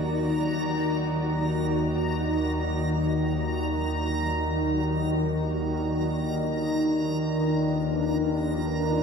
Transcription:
Already playing: D#2 D#3 D#4 F#4 D5 A#5
5.19 D4
5.81 F4
6.11 B4

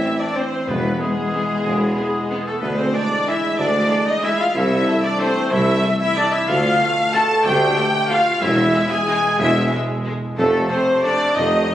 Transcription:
Already playing: E3 C4 E4 E5
0.02 C4
0.19 D4 D5
0.36 C4 C5
0.67 E1 E2 E3 B3 B4
1.00 G#3 B3 G#4
1.34 B3
1.65 E1 E2
1.97 B3
2.31 B3
2.46 A3 A4
2.61 D2 E3 G#3 B3 B4
2.77 C4 C5
2.93 G#3 D4 D5
3.27 G#3 E4 E5
3.58 D2 D4 D5
3.90 G#3
4.07 D#4 D#5
4.23 G#3 E4 E5
4.39 F4 F5
4.54 C2 E3 A3 E4 E5
4.86 A3
5.03 D4 D5
5.19 A3 C4 C5
5.50 C2 E4 E5
5.82 A3
6.00 E4 E5
6.16 A3 D4 D5
6.31 E4 E5
6.47 D2 B2 A3 F4 F5
6.81 A3
7.13 A3 A4 A5
7.44 D2 G4 G5
7.77 A3
8.09 A3 F4 F5
8.41 E1 E2 B2 G#3 E4 E5
8.74 G#3
8.90 G#4 G#5
9.08 G#3
9.39 E1 E2 E4 E5
9.72 G#3
10.06 G#3
10.37 F1 F2 C3 A3 A4
10.70 A3 C4 C5
11.03 A3 D4 D5
11.35 F1 F2 D#3 D#4 D#5
11.68 A3

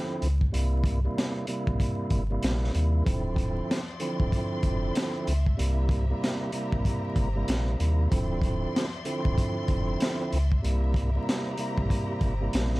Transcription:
Already playing: D3 F3 C4 E4
0.22 C#2, closed hi-hat
0.41 kick
0.52 C2 C3 G3 A#3 E4, closed hi-hat
0.84 kick, closed hi-hat
1.04 C3 G3 A#3 E4
1.18 snare, closed hi-hat
1.47 C3 G3 A#3 E4, closed hi-hat
1.67 A#1, kick
1.80 kick, closed hi-hat
2.10 G1, kick, closed hi-hat
2.30 C3 G3 A#3 E4
2.43 A#1, snare, closed hi-hat
2.64 snare
2.73 D#2 C3 G3 A#3 E4, closed hi-hat
3.05 D1 D3 F3 C4 E4 D5 E5 C6, kick, closed hi-hat
3.36 kick, closed hi-hat
3.71 snare, closed hi-hat
4.00 D3 F3 C4 E4, closed hi-hat
4.20 D1, kick
4.32 kick, closed hi-hat
4.63 F1, kick, closed hi-hat
4.95 snare, closed hi-hat
5.27 C#2, closed hi-hat
5.46 kick
5.57 C2 C3 G3 A#3 E4 G4 C5 A#5, closed hi-hat
5.89 kick, closed hi-hat
6.10 C3 G3 A#3 E4
6.24 snare, closed hi-hat
6.52 C3 G3 A#3 E4, closed hi-hat
6.72 A#1, kick
6.85 kick, closed hi-hat
7.16 G1, kick, closed hi-hat
7.35 C3 G3 A#3 E4
7.48 A#1, snare, closed hi-hat
7.78 D#2 C3 G3 A#3 E4, closed hi-hat
8.10 D1 D3 F3 C4 E4 D5 E5 C6, kick, closed hi-hat
8.42 kick, closed hi-hat
8.76 snare, closed hi-hat
9.05 D3 F3 C4 E4, closed hi-hat
9.25 D1, kick
9.38 kick, closed hi-hat
9.68 F1, kick, closed hi-hat
10.00 snare, closed hi-hat
10.32 C#2, closed hi-hat
10.52 kick
10.62 C2 C3 G3 A#3 E4 G4 C5 A#5, closed hi-hat
10.94 kick, closed hi-hat
11.15 C3 G3 A#3 E4
11.29 snare, closed hi-hat
11.58 C3 G3 A#3 E4, closed hi-hat
11.78 A#1, kick
11.90 kick, closed hi-hat
12.21 G1, kick, closed hi-hat
12.40 C3 G3 A#3 E4
12.53 A#1, snare, closed hi-hat
12.74 snare

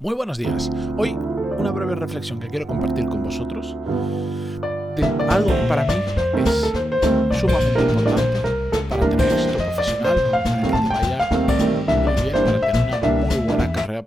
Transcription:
0.44 D2 D3 F3 C4
1.01 D3 E3 A3
1.17 D4
1.24 E4
1.30 F4
1.37 A4
1.44 C5
1.51 D5
1.58 G2 D3 F3 B3
2.69 D2 D3
2.76 F3 C4
3.86 G2 D3 F3
3.91 B3
4.63 D5
5.02 C3 D3 E3 G3 A#3 E5, brush sweep, kick, snare
5.19 D5
5.30 A2, kick, snare, hi-hat pedal
5.48 D3 E3 G3 A3 C5, kick, ride
5.58 A#2, brush sweep
5.77 E5
5.88 G2 D5, kick, snare, hi-hat pedal
6.07 snare
6.16 F2 C5, brush sweep, kick, snare
6.33 D#3 G3 A3 C4
6.45 D2 A#4, kick, snare, hi-hat pedal
6.63 A4, snare
6.74 D#2 C5, brush sweep, kick, snare
6.92 C5
7.02 D2 D#3 G3 A3 C4, kick, snare, hi-hat pedal
7.30 C2 D5, brush sweep, kick, snare
7.40 A#1
7.48 G1 C5, kick, ride
7.58 A#1, hi-hat pedal
7.75 E3 G3 A#3 D4 A#4, snare
7.88 A1, brush sweep, kick, snare
7.97 snare
8.05 E3 G3 A#3 D4 D5, snare
8.16 A#1 C5, kick, snare, hi-hat pedal
8.34 snare
8.44 C2 A#4, brush sweep, kick, snare
8.72 C#2 A4, kick, snare, hi-hat pedal
8.91 G4, snare
9.01 D2 E3 G3 A#3 D4 A#4, brush sweep, kick, snare
9.19 C5, kick, ride
9.29 E2 E3 G3 A#3 D4, hi-hat pedal
9.47 snare
9.58 F2 D#5, brush sweep, kick, snare
9.78 D5
9.87 A2, kick, snare, hi-hat pedal
10.04 C5, snare
10.16 C3, brush sweep, kick, snare
10.25 A2
10.33 F2 F5
10.45 A#2, kick, snare, hi-hat pedal
10.54 A2
10.63 F2 D#3 G3 A3 C4, snare
10.73 A2 A5, brush sweep, kick, snare
10.84 snare
10.90 G5, muted upright bass stroke, snare
11.02 F2, kick, snare, hi-hat pedal
11.20 F5, muted upright bass stroke, snare
11.30 D#2 D#3 G3 A3 C4, brush sweep, kick, snare
11.48 D5, kick, ride
11.59 D2 D#3 G3 A3 C4, hi-hat pedal
11.76 muted upright bass stroke
11.87 C2 E3 G3 A#3 D4 E5, brush sweep, kick, snare
12.07 D5
12.16 G1, kick, snare, hi-hat pedal
12.33 E3 G3 A#3 D4 C5, snare
12.45 A1, brush sweep, kick, snare
12.61 E5, muted upright bass stroke
12.73 A#1, kick, snare, hi-hat pedal
12.90 D5, muted upright bass stroke, snare
13.02 C2 E3 G3 A#3 D4 E5, brush sweep, kick, snare
13.30 D2, kick, snare, hi-hat pedal
13.48 E3 G3 A#3 D4, snare
13.58 E2, brush sweep, kick, snare
13.76 E5, snare, ride

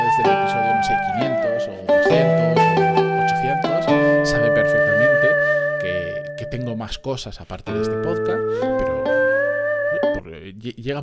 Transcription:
Already playing: D3 A4 A5
0.24 G3 G4 G5
1.20 E4 E5
1.48 D5
1.88 D4 D5
2.05 G4
2.10 E3 E4 E5
2.56 A4 A5
2.77 G4 G5
2.94 G4 A5
3.00 G5
3.64 E4 E5
3.88 D3 D4 D5
7.67 A2 A3
7.71 A4
8.62 C4 C5
9.05 D4 C5
9.31 C#5
9.47 D5
10.03 D4

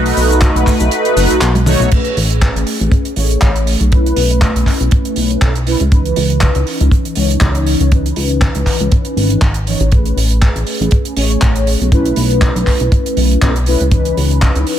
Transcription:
Already playing: B1 A3 D#4 F#4 B4
0.06 open hi-hat
0.17 B1, open hi-hat, cabasa
0.31 closed hi-hat, cabasa
0.41 kick, clap, closed hi-hat, cabasa
0.56 B1, closed hi-hat
0.67 B1, kick, clap, open hi-hat, cabasa
0.80 B1, closed hi-hat, cabasa
0.91 closed hi-hat, cabasa
1.05 closed hi-hat
1.16 F#1, open hi-hat, cabasa
1.30 B1, closed hi-hat, cabasa
1.41 B1, clap, closed hi-hat, cabasa
1.55 closed hi-hat, high tom
1.66 A3 D#4 F#4 C#5, open hi-hat, mid tom, cabasa
1.80 B1, closed hi-hat, mid tom, cabasa
1.91 A3 C#4 G#4 B4, kick, closed hi-hat, crash
2.05 closed hi-hat
2.17 A1, open hi-hat
2.31 closed hi-hat
2.41 kick, clap, closed hi-hat
2.56 A1, closed hi-hat
2.67 open hi-hat
2.81 A1, closed hi-hat
2.92 kick, closed hi-hat
3.05 closed hi-hat
3.16 A1 A3 C#4 G#4 C#5, open hi-hat
3.31 closed hi-hat
3.42 A1, kick, clap, closed hi-hat
3.56 closed hi-hat
3.67 open hi-hat
3.81 B1, closed hi-hat
3.91 A3 C#4 E4 B4, kick, closed hi-hat
4.06 closed hi-hat
4.16 B1, open hi-hat
4.30 closed hi-hat
4.42 kick, clap, closed hi-hat
4.56 B1, closed hi-hat
4.66 B1, kick, clap, open hi-hat
4.81 B1, closed hi-hat
4.91 kick, closed hi-hat
5.05 closed hi-hat
5.16 B1, open hi-hat
5.31 closed hi-hat
5.41 B1 A3 C#4 E4 B4, kick, clap, closed hi-hat
5.55 closed hi-hat
5.66 A3 C#4 E4 B4, open hi-hat
5.80 C#2, closed hi-hat
5.91 E3 C#4 D#4 B4, kick, closed hi-hat
6.05 closed hi-hat
6.16 C#2, open hi-hat
6.30 closed hi-hat
6.41 kick, clap, closed hi-hat
6.55 C#2, closed hi-hat
6.67 open hi-hat
6.81 C#2, closed hi-hat
6.91 kick, closed hi-hat
7.05 closed hi-hat
7.15 C#2 E3 C#4 D#4 C#5, open hi-hat
7.30 closed hi-hat
7.41 C#2, kick, clap, closed hi-hat
7.55 closed hi-hat
7.66 open hi-hat
7.80 C#2, closed hi-hat
7.91 E3 C#4 D#4 B4, kick, closed hi-hat
8.06 closed hi-hat
8.16 C#2, open hi-hat
8.29 closed hi-hat
8.41 kick, clap, closed hi-hat
8.55 C#2, closed hi-hat
8.66 C#2, kick, clap, open hi-hat
8.80 C#2, closed hi-hat
8.92 kick, closed hi-hat
9.05 closed hi-hat
9.17 G#1, open hi-hat
9.30 closed hi-hat
9.41 G#1, kick, clap, closed hi-hat
9.54 closed hi-hat
9.66 E3 C#4 D#4 C#5, open hi-hat
9.80 A1, closed hi-hat
9.91 A3 C#4 G#4 B4, kick, closed hi-hat
10.05 closed hi-hat
10.17 A1, open hi-hat
10.30 closed hi-hat
10.42 kick, clap, closed hi-hat
10.56 A1, closed hi-hat
10.67 open hi-hat
10.81 A1, closed hi-hat
10.91 kick, closed hi-hat
11.05 closed hi-hat
11.15 A1 A3 C#4 G#4 C#5, open hi-hat
11.30 closed hi-hat
11.42 A1, kick, clap, closed hi-hat
11.56 closed hi-hat
11.67 open hi-hat
11.81 B1, closed hi-hat
11.91 A3 C#4 E4 B4, kick, closed hi-hat
12.05 closed hi-hat
12.16 B1, open hi-hat
12.31 closed hi-hat
12.42 kick, clap, closed hi-hat
12.55 B1, closed hi-hat
12.67 B1, kick, clap, open hi-hat
12.80 B1, closed hi-hat
12.92 kick, closed hi-hat
13.06 closed hi-hat
13.17 B1, open hi-hat
13.32 closed hi-hat
13.41 B1 A3 C#4 E4 B4, kick, clap, closed hi-hat
13.56 closed hi-hat
13.66 A3 C#4 E4 B4, open hi-hat
13.81 C#2, closed hi-hat
13.91 E3 C#4 D#4 B4, kick, closed hi-hat
14.05 closed hi-hat
14.17 C#2, open hi-hat
14.31 closed hi-hat
14.42 kick, clap, closed hi-hat
14.56 C#2, closed hi-hat
14.67 open hi-hat

